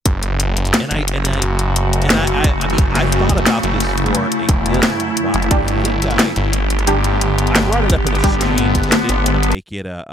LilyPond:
<<
  \new Staff \with { instrumentName = "Synth stab" } { \time 4/4 \key fis \phrygian \tempo 4 = 176 r1 | r1 | r1 | r1 |
<g d' g'>8 r2. r8 | <g d' g'>8 r2. r8 | <g d' g'>8 r2. r8 | }
  \new Staff \with { instrumentName = "Synth drone" } { \time 4/4 \key fis \phrygian << { fis'1~ | fis'1 | e'1~ | e'1 |
g'1~ | g'1 | a'1 | } \\ { <cis a>1~ | <cis a>1~ | <cis a>1~ | <cis a>1 |
<d b>1~ | <d b>1~ | <d b>1 | } >> }
  \new Staff \with { instrumentName = "Detuned saw bass" } { \clef bass \time 4/4 \key fis \phrygian fis,,4. fis,,8 r8 fis,,4. | fis,,2~ fis,,8 fis,,4. | fis,,4. fis,,8 r8 fis,,4. | r4 e,,4 r4. fis,,8 |
g,,4. g,,8 r8 g,,4. | g,,2~ g,,8 g,,4. | g,,4. g,,8 r8 g,,4. | }
  \new DrumStaff \with { instrumentName = "Drums" } \drummode { \time 4/4 <hh bd>8 hh8 hh8 hh16 hh16 <hh sn>8 hh8 hh8 hh16 hh16 | hh8 hh8 hh8 hh16 hh16 <hh sn>8 hh8 <hh bd>8 hh16 hh16 | <hh bd>8 <hh sn>8 hh8 <hh bd>16 hh16 <hh sn>8 hh8 hh8 hh16 hh16 | hh8 hh8 <hh bd>8 hh16 hh16 <hh sn>8 hh8 hh8 hh16 hh16 |
<hh bd>8 hh8 hh8 hh16 hh16 <hh sn>8 hh8 hh8 hh16 hh16 | hh8 hh8 hh8 hh16 hh16 <hh sn>8 hh8 <hh bd>8 hh16 hh16 | <hh bd>8 <hh sn>8 hh8 <hh bd>16 hh16 <hh sn>8 hh8 hh8 hh16 hh16 | }
>>